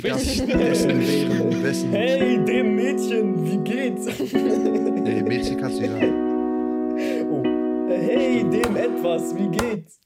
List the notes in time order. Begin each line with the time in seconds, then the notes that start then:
0.54 F#3 B3 E4
2.20 G#3 B3 F#4
4.35 A3 C#4 F#4
6.01 B3 D#4 F#4
7.44 B3 D#4 F#4
8.16 B3 E4 F#4
8.64 cajon slap
9.59 cajon slap